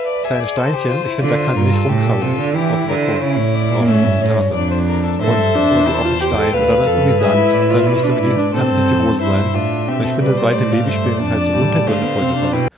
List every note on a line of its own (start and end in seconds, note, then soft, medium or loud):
0.00 0.26 B4 medium
0.07 0.25 D5 medium
0.23 0.59 G#4 medium
0.23 0.41 E5 medium
0.40 0.58 D5 medium
0.56 0.75 A4 medium
0.56 1.22 C5 medium
0.74 0.89 G4 medium
0.89 1.06 F4 medium
1.06 1.22 E4 medium
1.22 1.53 D3 medium
1.22 1.90 F4 medium
1.22 1.38 D5 medium
1.39 1.57 C5 medium
1.56 1.88 G2 medium
1.56 1.74 A#4 medium
1.72 2.55 A4 medium
1.89 2.07 A2 medium
1.89 2.23 G4 medium
2.05 2.21 A#2 medium
2.22 2.38 C3 medium
2.22 2.54 F4 medium
2.38 2.56 D3 medium
2.55 2.87 E3 medium
2.55 3.20 E4 medium
2.55 2.87 G4 medium
2.88 3.22 D3 medium
2.88 2.95 A#4 medium
3.05 3.23 C5 medium
3.20 3.39 C#3 medium
3.20 3.86 E4 medium
3.20 3.56 C#5 medium
3.37 3.71 A2 medium
3.54 3.87 D5 medium
3.70 3.88 A#2 medium
3.87 4.05 A2 medium
3.87 4.53 C#4 medium
3.87 4.23 E5 medium
4.04 4.20 G2 medium
4.21 4.39 A2 medium
4.21 4.53 C#5 medium
4.37 4.53 G2 medium
4.53 5.19 F2 medium
4.53 5.19 D4 medium
4.53 4.70 D5 medium
4.71 4.78 C5 medium
4.88 5.03 A#4 medium
5.04 5.20 A4 medium
5.21 5.39 A2 medium
5.21 5.56 A4 medium
5.21 6.55 C5 medium
5.21 5.89 E5 medium
5.38 5.56 G2 medium
5.55 5.71 F2 medium
5.55 5.89 D4 medium
5.71 6.52 E2 medium
5.87 6.03 E4 medium
5.87 6.22 A5 medium
6.04 6.11 F4 medium
6.20 6.27 G4 medium
6.20 6.54 G5 medium
6.37 6.53 A4 medium
6.53 6.86 D2 medium
6.53 8.53 B4 medium
6.53 6.88 B4 medium
6.53 7.20 F5 medium
6.87 7.05 F2 medium
6.87 7.20 A4 medium
7.04 7.21 G2 medium
7.20 7.53 G#2 medium
7.20 7.36 G#4 medium
7.20 7.55 E5 medium
7.36 7.72 E4 medium
7.54 7.89 A2 medium
7.54 7.63 D5 medium
7.62 7.72 E5 medium
7.70 7.88 F4 medium
7.70 7.79 D5 medium
7.78 7.88 E5 medium
7.86 8.22 B2 medium
7.86 8.03 E4 medium
7.86 7.96 D5 medium
7.95 8.04 E5 medium
8.02 8.11 D4 medium
8.02 8.12 D5 medium
8.11 8.20 E5 medium
8.18 8.53 G#2 medium
8.18 8.37 E4 medium
8.18 8.53 D5 medium
8.37 8.44 D4 medium
8.53 8.60 A2 medium
8.53 9.20 C4 medium
8.53 9.20 A4 medium
8.53 9.20 C5 medium
8.71 8.89 G2 medium
8.88 9.06 F2 medium
9.04 9.21 E2 medium
9.21 9.56 G2 medium
9.21 9.56 E4 medium
9.21 9.56 C5 medium
9.21 9.84 E5 medium
9.54 9.89 A2 medium
9.54 9.90 D4 medium
9.54 9.90 F4 medium
9.88 10.54 B2 medium
9.88 10.21 C4 medium
9.88 10.03 G4 medium
9.88 10.21 E5 medium
10.04 10.11 A4 medium
10.20 10.56 G3 medium
10.20 10.39 B4 medium
10.20 10.56 D5 medium
10.37 10.55 C5 medium
10.53 10.89 A2 medium
10.53 11.22 A3 medium
10.53 10.73 C5 medium
10.53 10.85 D5 medium
10.72 10.90 F5 medium
10.86 11.20 G2 medium
10.86 11.19 C5 medium
10.86 11.06 E5 medium
11.05 11.21 D5 medium
11.20 11.55 F2 medium
11.20 11.55 D4 medium
11.20 11.88 D5 medium
11.20 11.89 A5 medium
11.54 11.88 A2 medium
11.54 11.88 G3 medium
11.86 12.21 D3 medium
11.86 12.05 A3 medium
11.86 12.54 C5 medium
11.86 12.53 F5 medium
12.03 12.19 B3 medium
12.20 12.52 C3 medium
12.20 12.36 C4 medium
12.36 12.54 D4 medium
12.52 12.68 B2 medium
12.52 12.68 E4 medium
12.52 12.68 B4 medium
12.52 12.68 G5 medium